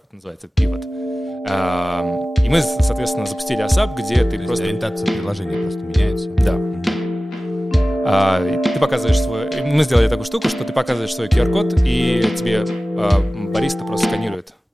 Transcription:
0.57 vibraphone C4 A4 D5, kick, closed hi-hat
0.61 vibraphone E5
1.23 vibraphone C4 A4 D5
1.27 vibraphone G5
1.48 closed hi-hat
1.89 vibraphone C4 A4 D5
1.94 vibraphone G5
2.36 kick, closed hi-hat
2.80 vibraphone C4 A4 D5, kick
2.84 vibraphone G5
3.26 closed hi-hat
3.72 kick
4.13 vibraphone F3 E4 G4, kick, closed hi-hat
4.17 vibraphone A4
5.06 snare, closed hi-hat
5.45 vibraphone F3 E4 G4
5.50 vibraphone A4
5.94 kick, closed hi-hat
6.38 vibraphone F3 E4 G4, kick
6.42 vibraphone A4
6.84 snare, closed hi-hat
7.71 vibraphone C4 A4 D5, kick, closed hi-hat
7.76 vibraphone E5
8.20 shaker
8.44 vibraphone C4 A4 D5
8.48 vibraphone E5
8.64 snare, closed hi-hat
9.07 kick, shaker
9.52 closed hi-hat
9.96 kick, closed hi-hat, shaker
10.42 snare, closed hi-hat
10.87 shaker
11.31 vibraphone F3 E4 G4, kick, closed hi-hat
11.36 vibraphone A4
11.77 kick, shaker
12.00 vibraphone F3 E4 G4
12.04 vibraphone B4
12.22 snare, closed hi-hat
12.66 shaker
13.10 kick, closed hi-hat
13.52 vibraphone F3 E4 G4 G5, closed hi-hat, shaker
13.57 vibraphone A4
13.80 vibraphone A5
14.00 vibraphone F5, snare, closed hi-hat

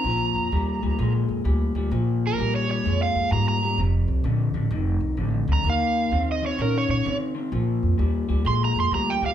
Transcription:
Already playing: electric slide guitar A#5
0.04 upright bass A#1, clean electric guitar A#2 F3
0.35 upright bass F2
0.52 upright bass D#2, clean electric guitar A#2 G3
0.82 upright bass D2, clean electric guitar A#2 G3
0.99 upright bass A#1, clean electric guitar A#2 G#3
1.29 upright bass F2
1.45 upright bass D2, clean electric guitar A#2 G3
1.75 upright bass D2, clean electric guitar A#2 G3
1.91 upright bass A#1, clean electric guitar A#2 F3
2.27 electric slide guitar A#4
2.38 upright bass A#1, clean electric guitar A#2 G3
2.56 electric slide guitar C#5
2.69 clean electric guitar A#2 G3, electric slide guitar C#5
2.85 upright bass F2, clean electric guitar A#2 G#3
3.03 electric slide guitar F5
3.15 upright bass F2
3.31 upright bass G#2, clean electric guitar A#2 G3, electric slide guitar A#5
3.49 electric slide guitar A#5
3.62 clean electric guitar A#2 G3
3.78 upright bass F1, clean electric guitar F2 C3
4.08 upright bass C2
4.24 upright bass A#1, clean electric guitar F2 D3
4.54 upright bass A1, clean electric guitar F2 D3
4.71 upright bass F1, clean electric guitar F2 D#3
5.00 upright bass C2
5.17 upright bass A1, clean electric guitar F2 D3
5.48 upright bass D2, clean electric guitar F2 D3
5.53 electric slide guitar A#5
5.64 upright bass D#2, clean electric guitar D#3 A#3
5.70 electric slide guitar F5
6.11 upright bass D#2, clean electric guitar D#3 C4
6.32 electric slide guitar D#5
6.42 clean electric guitar D#3 C4
6.46 electric slide guitar C#5
6.58 upright bass A#2, clean electric guitar D#3 C#4, electric slide guitar A#4
6.78 electric slide guitar C#5
6.89 upright bass A#2, electric slide guitar C#5
7.05 upright bass C#3, clean electric guitar D#3 C4
7.35 clean electric guitar D#3 C4
7.52 upright bass A#1, clean electric guitar A#2 F3
7.83 upright bass F2
7.98 upright bass D#2, clean electric guitar A#2 G3
8.29 upright bass D2, clean electric guitar A#2 G3
8.45 upright bass A#1, clean electric guitar A#2 G#3, electric slide guitar C6
8.65 electric slide guitar A#5
8.76 upright bass F2
8.80 electric slide guitar C6
8.91 upright bass D2, clean electric guitar A#2 G3, electric slide guitar A#5
9.10 electric slide guitar G5
9.21 upright bass D2, clean electric guitar A#2 G3
9.26 electric slide guitar F5

